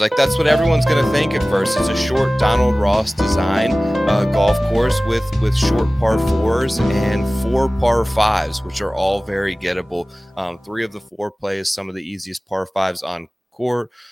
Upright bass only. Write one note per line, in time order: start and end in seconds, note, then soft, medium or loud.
0.25 0.63 C2 medium
0.64 1.01 B1 medium
1.02 1.39 D2 medium
1.40 1.77 E2 medium
1.78 2.16 D2 medium
2.16 2.54 C2 medium
2.55 2.92 C#2 medium
2.93 3.30 D#2 medium
3.31 3.69 E2 medium
3.70 4.07 D2 medium
4.08 4.47 C2 medium
4.48 4.88 A1 medium
4.89 5.32 G1 medium
5.32 5.77 B1 medium
5.78 6.26 C2 medium
6.26 6.78 D2 medium
6.79 11.09 C2 medium